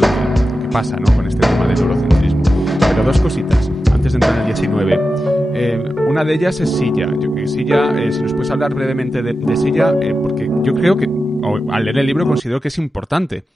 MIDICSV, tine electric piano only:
0, 0, Header, 1, 2, 480
1, 0, Start_track
1, 0, Key_signature, 2, "major"
1, 0, Tempo, 697674
1, 1450, Time_signature, 4, 2, 24, 8
1, 8531, End_track
2, 0, Start_track
2, 0, Title_t, "Tine electric piano"
2, 0, Program_c, 0, 4
2, 0, Control_c, 0, 64, 127
2, 0, Note_on_c, 0, 50, 100
2, 0, Note_on_c, 0, 57, 81
2, 0, Note_on_c, 0, 59, 80
2, 0, Note_on_c, 0, 66, 98
2, 404, Note_off_c, 0, 50, 0
2, 410, Note_off_c, 0, 57, 0
2, 415, Note_off_c, 0, 59, 0
2, 421, Note_off_c, 0, 66, 0
2, 961, Note_on_c, 0, 49, 84
2, 972, Note_on_c, 0, 58, 82
2, 979, Control_c, 0, 64, 0
2, 984, Note_on_c, 0, 60, 83
2, 996, Note_on_c, 0, 68, 95
2, 1114, Control_c, 0, 64, 127
2, 1163, Note_off_c, 0, 49, 0
2, 1169, Note_off_c, 0, 58, 0
2, 1175, Note_off_c, 0, 60, 0
2, 1181, Note_off_c, 0, 68, 0
2, 1182, Note_on_c, 0, 49, 83
2, 1193, Note_on_c, 0, 58, 68
2, 1204, Note_on_c, 0, 60, 70
2, 1216, Note_on_c, 0, 68, 85
2, 1364, Note_off_c, 0, 49, 0
2, 1369, Note_off_c, 0, 58, 0
2, 1375, Note_off_c, 0, 60, 0
2, 1381, Note_off_c, 0, 68, 0
2, 1441, Note_on_c, 0, 50, 85
2, 1453, Note_on_c, 0, 54, 77
2, 1460, Control_c, 0, 64, 0
2, 1465, Note_on_c, 0, 61, 78
2, 1477, Note_on_c, 0, 64, 82
2, 1589, Control_c, 0, 64, 127
2, 1613, Note_off_c, 0, 50, 0
2, 1619, Note_off_c, 0, 54, 0
2, 1625, Note_off_c, 0, 61, 0
2, 1631, Note_off_c, 0, 64, 0
2, 1684, Note_on_c, 0, 50, 94
2, 1695, Note_on_c, 0, 54, 71
2, 1707, Note_on_c, 0, 61, 74
2, 1718, Note_on_c, 0, 64, 76
2, 1754, Note_off_c, 0, 64, 0
2, 1762, Note_on_c, 0, 66, 96
2, 2328, Note_off_c, 0, 50, 0
2, 2333, Note_off_c, 0, 54, 0
2, 2339, Note_off_c, 0, 61, 0
2, 2367, Note_off_c, 0, 66, 0
2, 3121, Note_on_c, 0, 50, 83
2, 3130, Note_on_c, 0, 54, 71
2, 3142, Note_on_c, 0, 61, 70
2, 3155, Note_on_c, 0, 66, 82
2, 3293, Note_off_c, 0, 50, 0
2, 3298, Note_off_c, 0, 54, 0
2, 3304, Note_off_c, 0, 61, 0
2, 3310, Note_off_c, 0, 66, 0
2, 3351, Note_on_c, 0, 50, 68
2, 3362, Note_on_c, 0, 57, 68
2, 3373, Note_on_c, 0, 49, 60
2, 3380, Control_c, 0, 64, 0
2, 3386, Note_on_c, 0, 66, 86
2, 3518, Control_c, 0, 64, 127
2, 4001, Note_off_c, 0, 50, 0
2, 4007, Note_off_c, 0, 57, 0
2, 4013, Note_off_c, 0, 49, 0
2, 4019, Note_off_c, 0, 66, 0
2, 4554, Note_on_c, 0, 50, 97
2, 4564, Note_on_c, 0, 57, 89
2, 4577, Note_on_c, 0, 61, 84
2, 4589, Note_on_c, 0, 65, 75
2, 4630, Note_off_c, 0, 65, 0
2, 4633, Note_on_c, 0, 66, 102
2, 5035, Note_off_c, 0, 50, 0
2, 5040, Note_off_c, 0, 57, 0
2, 5047, Note_off_c, 0, 61, 0
2, 5075, Note_off_c, 0, 66, 0
2, 5276, Note_on_c, 0, 50, 67
2, 5288, Note_on_c, 0, 57, 65
2, 5298, Note_on_c, 0, 61, 59
2, 5310, Note_on_c, 0, 66, 73
2, 5924, Note_off_c, 0, 50, 0
2, 5930, Note_off_c, 0, 57, 0
2, 5935, Note_off_c, 0, 61, 0
2, 5941, Note_off_c, 0, 66, 0
2, 6485, Note_on_c, 0, 50, 101
2, 6496, Note_on_c, 0, 57, 82
2, 6509, Note_on_c, 0, 61, 86
2, 6520, Note_on_c, 0, 66, 113
2, 6961, Note_off_c, 0, 50, 0
2, 6966, Note_off_c, 0, 57, 0
2, 6973, Note_off_c, 0, 61, 0
2, 6978, Note_off_c, 0, 66, 0
2, 7204, Note_on_c, 0, 50, 82
2, 7215, Note_on_c, 0, 57, 79
2, 7219, Control_c, 0, 64, 0
2, 7226, Note_on_c, 0, 59, 81
2, 7239, Note_on_c, 0, 66, 97
2, 7347, Control_c, 0, 64, 127
2, 7848, Note_off_c, 0, 50, 0
2, 7854, Note_off_c, 0, 57, 0
2, 7859, Note_off_c, 0, 59, 0
2, 7866, Note_off_c, 0, 66, 0
2, 8394, Note_on_c, 0, 50, 97
2, 8405, Note_on_c, 0, 57, 78
2, 8419, Note_on_c, 0, 59, 83
2, 8429, Note_on_c, 0, 66, 107
2, 8531, Note_off_c, 0, 50, 0
2, 8531, Note_off_c, 0, 57, 0
2, 8531, Note_off_c, 0, 59, 0
2, 8531, Note_off_c, 0, 66, 0
2, 8531, End_track
0, 0, End_of_file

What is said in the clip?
Lo que, lo que pasa, ¿no? Con este tema del eurocentrismo. Pero dos cositas, antes de entrar en el 19. Eh, una de ellas es Silla. Eh, Silla, eh, si nos puedes hablar brevemente de, Silla, porque yo creo que, al leer el libro, considero que es importante.